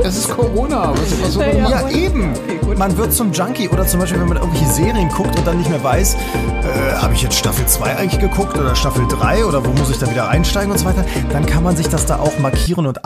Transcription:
Already playing: A#2 C3 G3 A3 C4 D4 G4 C5 D5
0.02 shaker
0.14 A#2 A3 G4 C5 D5, high bongo, shaker
0.29 cross-stick, low bongo, shaker
0.41 A1 A3 A#3 G4 C5 D5, kick, low conga, shaker
0.56 shaker
0.69 low bongo, shaker
0.84 A#1, cross-stick, shaker
0.97 kick, clap, high bongo, shaker
1.10 A#1 A#2 A3 G4 C5 F5, cross-stick, shaker
1.24 C2 C3 D#3 A#3 D#4 C#5, open hi-hat, low conga, shaker
1.33 D5
1.39 shaker
1.52 C2, kick, low conga, shaker
1.67 shaker
1.80 low bongo, shaker
1.93 C2 C3 A#3 D#4 D5, cross-stick, shaker
2.07 kick, high bongo, shaker
2.22 high bongo, shaker
2.34 C3 A#3 D#4 C5, high bongo, shaker
2.49 cross-stick, low bongo, shaker
2.61 A#1 C3 A#3 D#4 G4, kick, low conga, shaker
2.76 shaker
2.90 D2, low bongo, shaker
3.04 D2, cross-stick, shaker
3.31 C3 A#3 D#4 A#4
3.46 D#5
3.71 A#1 A#2 C3 G3 A3 C4 D4 G4 A4 C5 D5 G5, kick, low conga, shaker
4.00 low bongo, shaker
4.13 C2 A#2 A3 G4 C5 D5, cross-stick, shaker
4.27 A#5, kick, high bongo, shaker
4.42 shaker
4.54 A#1 A#2 A3 G4 A4 C5 D5 G5 A5, high bongo, shaker
4.69 cross-stick, low bongo, shaker
4.81 A1 A3 A#3 G4 A4 C5 D5 G5, kick, low conga, shaker
4.97 shaker
5.10 low bongo, shaker
5.24 A#1 A4 C5 D5 G5, cross-stick, shaker
5.36 A#2 A3 G4 C5 F5, kick, clap, high bongo, shaker
5.52 cross-stick, shaker
5.64 G3 A#3 F4 A4 A#4 C5 F5 G5, open hi-hat, low conga, shaker
5.79 shaker
5.92 G1 A4 A#4 C5 F5, kick, low conga, shaker
6.20 low bongo, shaker
6.33 A#1 G3 F4 A4 A#4 D5, cross-stick, shaker
6.48 kick, high bongo, shaker
6.62 shaker
6.74 G1 G3 F4 A4 A#4 C5 F5, high bongo, shaker
6.90 cross-stick, low bongo, shaker
7.02 A#1 G3 F4 A4 A#4 C5 D5 F5, kick, low conga, shaker
7.17 shaker
7.30 low bongo, shaker
7.44 G1 A4 A#4 C5 F5, cross-stick, shaker
7.57 G3 F4 A4 A#4 C5 F5, kick, clap, high bongo, shaker
7.72 A4 A#4 C5 F5, shaker
7.84 A#2 G3 A3 D4 G4 C5 D5 G5, cross-stick, open hi-hat, low conga, shaker
7.99 shaker
8.13 A#1 G4 A4 C5 D5, kick, low conga, shaker
8.40 D6, low bongo, shaker
8.54 C2 A#2 A3 G4 C5 F5, cross-stick, shaker
8.68 C6, kick, high bongo, shaker
8.83 shaker
8.94 A#1 A#2 A3 G4 A4 C5 D5 F5 C6, high bongo, shaker
9.10 cross-stick, low bongo, shaker
9.22 A1 A3 A#3 G4 A4 C5 D5 C6, kick, low conga, shaker
9.37 shaker
9.50 low bongo, shaker
9.65 A#1 G4 A4 C5 D5, cross-stick, shaker
9.77 A#2 A3 G4 C5 F5, kick, clap, high bongo, shaker
9.93 cross-stick, shaker
10.04 C3 A#3 D#4 A#4 D5 G5, open hi-hat, low conga, shaker
10.19 shaker
10.33 C2 D#4 A#4 D5, kick, low conga, shaker
10.48 shaker
10.61 low bongo, shaker
10.74 D2 C3 A#3 D#4 A#4, cross-stick, shaker
10.88 kick, high bongo, shaker
11.03 shaker
11.15 C2 C3 A#3 D#4 A#4 D5, high bongo, shaker
11.30 cross-stick, low bongo, shaker
11.42 D2 C3 A#3 D#4 A#4 D5, kick, low conga, shaker
11.57 shaker
11.71 low bongo, shaker
11.85 C2 D#4 A#4 D5, cross-stick, shaker
11.97 C3 A#3 D#4 D5, kick, clap, high bongo, shaker
12.13 shaker
12.25 D#4 A#4 D5 D#5, cross-stick, open hi-hat, low conga, shaker
12.39 shaker
12.52 A#1 A#2 C3 G3 A3 C4 D4 G4 A4 C5 D5, kick, low conga, shaker

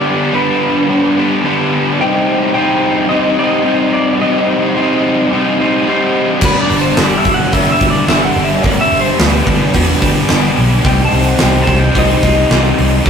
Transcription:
Already playing: G2 D3 G3 B3 D4 D5
0.32 D3 G3 B3 D4 B4
0.88 G2 D3 G3 B3 D4
1.16 G3 B3 D4
1.43 D3 G3 B3 D4
1.99 C3 G3 C4 D#4 G5
2.54 C3 G3 C4 D#4 G5
3.09 C3 G3 C4 D#4 D#5
3.37 G3 C4 D#4 D#5
3.63 C3 G3 C4 D#4
3.80 D5
3.93 D5
4.20 C3 G3 C4 D#4 D#5
4.76 C3 G3 C4 D#4
5.31 C3 G3 C4 D#4
5.59 G3 C4 D#4
5.87 C3 G3 C4 D#4
6.41 G1 G2 D3 G3 B3 D4 B4, kick, crash
6.62 D5
6.70 G1, open hi-hat
6.81 C5
6.97 G1 D3 G3 B3 D4 D5, snare, open hi-hat
7.17 E5
7.24 G1, kick, open hi-hat
7.34 F#5
7.52 G1 G2 D3 G3 B3 D4 E5, kick, open hi-hat
7.72 E5
7.79 G1 G3 B3 D4, kick, open hi-hat
7.90 D5
8.08 G1 D3 G3 B3 D4 E5, snare, open hi-hat
8.25 F#5
8.36 G1, open hi-hat
8.44 E5
8.62 G1 G2 D3 G3 B3 D4 D5, kick, open hi-hat
8.81 E5
8.92 G1, open hi-hat
9.01 C5
9.18 D2 D3 G3 B3 D4 B4, snare, open hi-hat
9.46 G1, kick, open hi-hat
9.73 E2 G2 D3 G3 B3 D4, kick, open hi-hat
10.01 G1 G3 B3 D4, kick, open hi-hat
10.28 G1 D3 G3 B3 D4, snare, open hi-hat
10.57 B1, open hi-hat
10.84 C2 C3 G3 C4 D#4 G5, kick, open hi-hat
11.05 A5
11.12 C2, open hi-hat
11.26 F#5
11.39 C2 C3 G3 C4 D#4, snare, open hi-hat
11.44 G5
11.61 A5
11.67 C2, kick, open hi-hat
11.79 G5
11.94 C2 C3 G3 C4 D#4, kick, open hi-hat
11.99 D#5
12.23 C2 G3 C4 D#4, kick, open hi-hat
12.50 C2 C3 G3 C4 D#4, snare, open hi-hat
12.78 C2, open hi-hat
13.05 G1 G2 D3 G3 B3, kick, open hi-hat

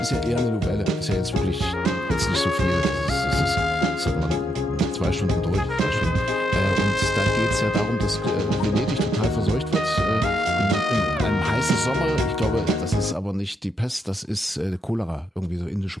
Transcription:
Already playing: F5
0.13 D#2 D#4 F#4 A#4, kick, closed hi-hat
0.26 closed hi-hat
0.35 D#4 F#4 A#4, closed hi-hat
0.61 C#2 D#4 F#4 A#4, kick, closed hi-hat
0.74 D#2
0.84 D#3 D#4 F#4 A#4, snare, closed hi-hat
1.09 A#1 D#4 F#4 A#4, kick, closed hi-hat
1.33 C#2 F3 C#4 F4 G#4, kick, closed hi-hat
1.60 F2 C#4 F4 G#4, kick, closed hi-hat
1.73 A#4
1.83 C#4 F4 G#4 C5, snare, closed hi-hat
2.08 D#2 C#4 F4 G#4 A#4, kick, closed hi-hat
2.22 kick
2.33 C#4 F4 G#4 C#5, closed hi-hat
2.57 C#2 C#4 F4 G#4 C#5, kick, closed hi-hat
2.71 C2, snare, closed hi-hat
2.83 C#2 C#4 F4 A#4, snare, closed hi-hat
3.08 C2 C#4 F4 G#4 F5, kick, closed hi-hat
3.31 C#2 C4 C#4 F4 G#4, kick, closed hi-hat
3.57 D#2 C#4 F4 G#4, kick, closed hi-hat
3.80 C#4 F4 G#4, snare, closed hi-hat
4.05 C#2 C#4 F4 A#4, kick, closed hi-hat
4.20 snare
4.30 C#4 F4 G#4, closed hi-hat
4.54 C2 C#4 F4 G#4, closed hi-hat
4.68 C#2
4.79 C#4 F4 G#4, snare, closed hi-hat
5.03 C#2 C#4 F4 G#4, kick, closed hi-hat
5.17 G1
5.28 G#1 D#3 C4 D#4 G#4, kick, closed hi-hat
5.54 C2 C4 D#4 G#4, kick, closed hi-hat
5.58 G#4
5.69 A#4
5.78 C4 D#4 G#4 C5, snare, closed hi-hat
6.03 A#1 C4 D#4 G#4 C5, kick, closed hi-hat
6.15 kick, snare, closed hi-hat
6.28 C4 D#4 G#4, closed hi-hat
6.52 G#1 C4 D#4 G#4, kick, closed hi-hat
6.65 F#1, snare
6.76 G#1 C4 D#4 G#4, snare, closed hi-hat
7.01 G1 C4 D#4 G#4, kick, closed hi-hat
7.26 G#1 C4 D#4 G#4, kick, closed hi-hat
7.51 A#1 C4 D#4 G#4, kick, closed hi-hat
7.74 C4 D#4 G#4, snare, closed hi-hat
8.00 G#1 C4 D#4 G#4, kick, closed hi-hat
8.13 snare, closed hi-hat
8.24 C4 D#4 G#4, snare
8.38 G#2, snare
8.48 C2 C4 D#4 G#4 G#5, snare
8.60 C2 A#5, snare
8.72 G#1 C4 D#4 G#4 G#5, snare
8.88 snare
8.96 D2 C4 D#4 G#4, snare
9.12 snare
9.21 D#2 D#3 A#3 D#4 F#4, kick, closed hi-hat
9.46 A#3 D#4 F#4, kick, closed hi-hat
9.71 A#3 D#4 F#4, snare, closed hi-hat
9.76 D#5
9.96 F#2 A#3 D#4 F#4, kick, closed hi-hat
10.21 A#3 D#4 G#4 F5, kick, closed hi-hat
10.46 F2 A#3 D#4 F#4, closed hi-hat
10.59 snare
10.70 A#3 D#4 F#4, snare, closed hi-hat
10.74 D#5
10.94 D#2 A#3 D#4 F#4, closed hi-hat
11.08 D2
11.19 D#2 A#3 D#4 F#4 A#4, kick, closed hi-hat
11.44 A#3 D#4 F#4, closed hi-hat
11.69 A#3 D#4 F#4, snare, closed hi-hat
11.94 C#2 A#3 D#4 F#4, closed hi-hat
12.07 snare
12.18 A#3 D#4 F#4, kick, closed hi-hat
12.42 D#2 A#3 D#4 F#4, kick, closed hi-hat
12.56 snare
12.67 A#3 D#4 F#4 C5, snare, closed hi-hat
12.92 G#1 B3 C4 D#4 G#4, kick, closed hi-hat
12.98 C4

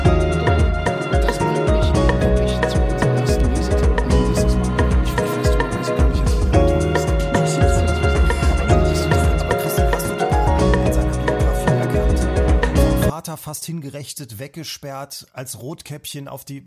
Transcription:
Already playing: C#3 F#3 G#3 F5
0.04 D#2 D#3 D#4 F4 F#4 G#4 C#5 D#5 F5, kick, low conga, shaker
0.20 shaker
0.32 shaker
0.46 D#2 F#4 G#4 C#5 F5, cross-stick, low bongo, shaker
0.59 kick, high bongo, shaker
0.73 shaker
0.85 F#4 G#4 C#5 F5, cross-stick, low conga, shaker
1.01 low bongo, shaker
1.12 F#4 G#4 C#5 F5, kick, shaker
1.28 cross-stick, shaker
1.39 D#3 D#4 F4 F#4 G#4 A#4 A#5, low bongo, low conga, shaker
1.54 F#4 G#4 C#5 F5, shaker
1.67 D#5, kick, high bongo, shaker
1.82 C#2, shaker
1.93 B1 B2 D#3 F#3 B3 D#4 F#4 G#4 C#5, kick, open hi-hat, high bongo, shaker
2.09 cross-stick, shaker
2.21 B1 G#4 B4 D#5, kick, low conga, shaker
2.36 shaker
2.48 shaker
2.63 G#4 B4 D#5, cross-stick, low bongo, shaker
2.75 kick, high bongo, shaker
2.89 shaker
3.02 B2 G#4 B4 D#5, cross-stick, low conga, shaker
3.17 low bongo, shaker
3.29 B1 G#4 B4 D#5, kick, shaker
3.44 B1, shaker
3.56 low bongo, low conga, shaker
3.71 A#1 G#4 B4 D#5, shaker
3.83 A#1, kick, high bongo, shaker
3.98 cross-stick, shaker
4.09 A#1 B2 F#3 D#4 F4 G#4 B4, kick, open hi-hat, high bongo, shaker
4.25 shaker
4.37 B1 G#4 B4 D#5, kick, low conga, shaker
4.52 shaker
4.64 shaker
4.79 B1 G#4 B4 D#5, cross-stick, low bongo, shaker
4.91 kick, high bongo, shaker
5.06 shaker
5.18 G#4 B4 D#5, cross-stick, high bongo, low conga, shaker
5.33 low bongo, shaker
5.45 G#4 B4 D#5, kick, shaker
5.60 cross-stick, shaker
5.72 low bongo, low conga, shaker
5.87 G#4 B4 D#5, shaker
5.99 A#1, kick, high bongo, shaker
6.14 G#1, shaker
6.26 kick, open hi-hat, high bongo, shaker
6.41 B1, shaker
6.52 D#2 C#3 D#3 F#3 G#3 D#4 F4 F#4 G#4 C#5 F5, kick, low conga, shaker
6.69 shaker
6.81 shaker
6.95 F#4 G#4 C#5 F5, cross-stick, low bongo, shaker
7.07 kick, high bongo, shaker
7.22 shaker
7.34 D#3 F#4 G#4 C#5 F5, cross-stick, low conga, shaker
7.49 low bongo, shaker
7.61 D#2 F#4 G#4 C#5 F5, kick, shaker
7.76 D#2, shaker
7.88 low bongo, low conga, shaker
8.03 C#2 F#4 G#4 C#5 F5, shaker
8.15 C#2, kick, high bongo, shaker
8.30 cross-stick, shaker
8.43 C#2, kick, open hi-hat, high bongo, shaker
8.57 shaker
8.68 D#2 D#3 D#4 F4 F#4 G#4 C#5 D#5 F5, kick, low conga, shaker
8.85 shaker
8.97 shaker
9.11 D#2 F#4 G#4 C#5 F5, cross-stick, low bongo, shaker
9.24 kick, high bongo, shaker
9.38 shaker
9.51 F#4 G#4 C#5 F5, cross-stick, low conga, shaker
9.66 low bongo, shaker
9.77 F#4 G#4 C#5 F5, kick, shaker
9.93 cross-stick, shaker
10.04 low bongo, low conga, shaker
10.19 F#4 G#4 A#4 C#5 F5 F#5, shaker
10.32 G#5, kick, high bongo, shaker
10.47 C#2 C#5 A#5, shaker
10.58 B1 B2 D#3 F#3 B3 D#4 F#4 G#4 C#5, kick, open hi-hat, high bongo, shaker
10.74 cross-stick, shaker
10.86 B1 G#4 B4 D#5, kick, low conga, shaker
11.01 shaker
11.13 shaker
11.27 G#4 B4 D#5, cross-stick, low bongo, shaker
11.40 kick, high bongo, shaker
11.55 shaker
11.67 B2 G#4 B4 D#5, cross-stick, low conga, shaker
11.82 low bongo, shaker
11.94 B1 G#4 B4 D#5, kick, shaker
12.09 B1, shaker
12.21 low bongo, low conga, shaker
12.36 A#1 G#4 B4 D#5, shaker
12.48 A#1, kick, high bongo, shaker
12.63 cross-stick, shaker
12.74 A#1 B2 F#3 C#4 F4 G#4 C#5, kick, open hi-hat, high bongo, shaker
12.82 D#4
12.90 shaker
13.02 B1 G#4 B4 D#5, kick, low conga, shaker

